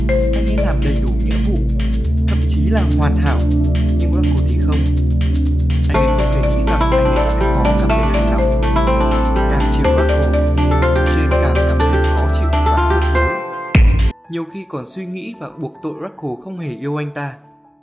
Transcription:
Already playing: sub bass A1, analog synth pad C3 G3 A3 E4, marimba D5
0.09 marimba C5, shaker
0.22 shaker
0.33 open hi-hat
0.47 shaker
0.58 marimba D5, shaker
0.71 shaker
0.82 open hi-hat
0.96 shaker
1.07 shaker
1.20 shaker
1.31 open hi-hat
1.44 shaker
1.56 shaker
1.69 shaker
1.80 open hi-hat
1.93 shaker
2.04 sub bass D2, analog synth pad F3 D4, shaker
2.17 shaker
2.28 open hi-hat
2.42 shaker
2.53 shaker
2.66 shaker
2.77 open hi-hat
2.91 shaker
3.02 shaker
3.15 shaker
3.26 open hi-hat
3.40 shaker
3.51 shaker
3.64 shaker
3.75 open hi-hat
3.88 shaker
4.00 shaker
4.13 shaker
4.24 open hi-hat
4.37 shaker
4.48 shaker
4.61 shaker
4.72 open hi-hat
4.86 shaker
4.97 shaker
5.10 shaker
5.21 open hi-hat
5.35 shaker
5.46 shaker
5.59 shaker
5.70 open hi-hat
5.83 shaker
5.94 sub bass A1, analog synth pad G3 A3 E4, kora A3, marimba C5, shaker
6.07 kora D4, shaker
6.19 marimba D5, open hi-hat
6.32 shaker
6.43 marimba D5, shaker
6.56 shaker
6.67 kora A3, open hi-hat
6.81 kora E4, shaker
6.92 kora C4, marimba C5, shaker
7.05 kora D4, shaker
7.16 kora A4, marimba D5, open hi-hat
7.30 shaker
7.41 kora G3, shaker
7.54 shaker
7.65 kora D4, marimba D5, open hi-hat
7.78 shaker
7.89 kora A3, marimba E5, shaker
8.03 kora D4, shaker
8.14 marimba D5, open hi-hat
8.27 shaker
8.38 marimba C5, shaker
8.52 shaker
8.63 kora A3, open hi-hat
8.76 kora E4, shaker
8.87 kora C4, shaker
9.00 kora D4, shaker
9.11 kora A4, open hi-hat
9.25 shaker
9.36 kora G3, shaker
9.49 shaker
9.60 kora D4, open hi-hat
9.73 shaker
9.84 sub bass D2, analog synth pad C3 F3 D4, kora D4, marimba C5, shaker
9.98 kora G4, shaker
10.09 marimba D5, open hi-hat
10.22 shaker
10.33 marimba D5, shaker
10.47 shaker
10.58 kora D4, open hi-hat
10.71 kora A4, shaker
10.82 kora F4, marimba C5, shaker
10.95 kora G4, shaker
11.06 kora D5, open hi-hat
11.20 shaker
11.31 kora C4, marimba D5, shaker
11.44 shaker
11.55 kora G4, marimba D5, open hi-hat
11.69 shaker
11.80 kora D4, marimba A4, analog synth pad E5, shaker
11.93 kora G4, shaker
12.04 open hi-hat
12.17 shaker
12.29 shaker
12.42 shaker
12.53 kora D4, open hi-hat
12.66 kora A4, shaker
12.77 kora F4, shaker
12.90 kora G4, shaker
13.02 kora G4, open hi-hat
13.15 kora C5, shaker
13.75 sub bass A1, analog synth pad C3 G3 A3 E4, finger snap, kick, closed hi-hat, mid tom, shaker
13.88 shaker
13.99 open hi-hat

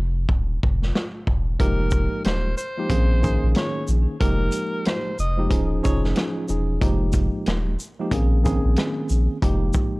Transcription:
Already playing: sub bass F1
0.29 sub bass D#1, kick
0.63 sub bass F1, kick
0.82 snare
0.95 cross-stick, snare
1.27 sub bass E1, kick
1.59 sub bass F1, tine electric piano F3 G#3 A#3 D#4 G4, tenor saxophone A#4, kick, closed hi-hat
1.91 kick, shaker
2.24 sub bass D#1, tenor saxophone C5, cross-stick, snare, closed hi-hat
2.57 tenor saxophone C5, shaker
2.77 tine electric piano F3 G#3 A#3 D#4 G4
2.90 sub bass A#1, tine electric piano D#3 A#3 C4 C#4 G#4, kick, closed hi-hat
3.22 tine electric piano D#3 A#3 C#4 D#4 G#4, kick, closed hi-hat, shaker
3.43 sub bass A#1
3.55 tenor saxophone C#5, cross-stick, snare, closed hi-hat
3.88 sub bass A#1, shaker
4.20 sub bass F1, tine electric piano F3 G#3 A#3 D#4 G4, tenor saxophone A#4, kick, closed hi-hat
4.52 closed hi-hat, shaker
4.85 tenor saxophone C5, cross-stick, snare, closed hi-hat
5.19 sub bass F1, tenor saxophone D#5, shaker
5.37 tine electric piano F3 G#3 A#3 D#4 G4
5.49 sub bass D#1, tine electric piano F3 C#4 D#4 G#4, kick, closed hi-hat
5.82 sub bass F1, tine electric piano F3 C#4 D#4 G#4, tenor saxophone C#5, kick, closed hi-hat, shaker
6.04 snare
6.16 cross-stick, snare, closed hi-hat
6.48 sub bass E1, tine electric piano F3 C#4 D#4 G#4, shaker
6.81 sub bass F1, tine electric piano F3 G#3 A#3 D#4 G4, kick, closed hi-hat
7.13 kick, closed hi-hat, shaker
7.46 sub bass D#1, cross-stick, snare, closed hi-hat
7.80 shaker
7.99 tine electric piano F3 G#3 A#3 D#4 G4
8.11 sub bass A#1, tine electric piano D#3 A#3 C4 C#4 G#4, kick, closed hi-hat
8.43 tine electric piano D#3 A#3 C4 C#4 G#4, kick, closed hi-hat, shaker
8.65 sub bass A#1
8.76 cross-stick, snare, closed hi-hat
9.09 sub bass A#1, shaker
9.42 sub bass F1, tine electric piano F3 G#3 A#3 D#4 G4, kick, closed hi-hat
9.73 kick, shaker

